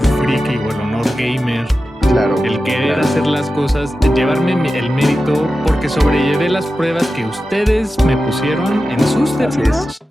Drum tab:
HH |xxxxxx|xxxxxx|xxxxxx|xxxxxx|
SD |---o--|---o--|---o--|---o--|
BD |o----o|o----o|o----o|o----o|

HH |xxxxxx|
SD |---o--|
BD |o----o|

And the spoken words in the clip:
friki o el honor gamer, claro. el querer Claro. hacer las cosas, llevarme el mérito porque sobrellevé las pruebas que ustedes me pusieron en sus términos,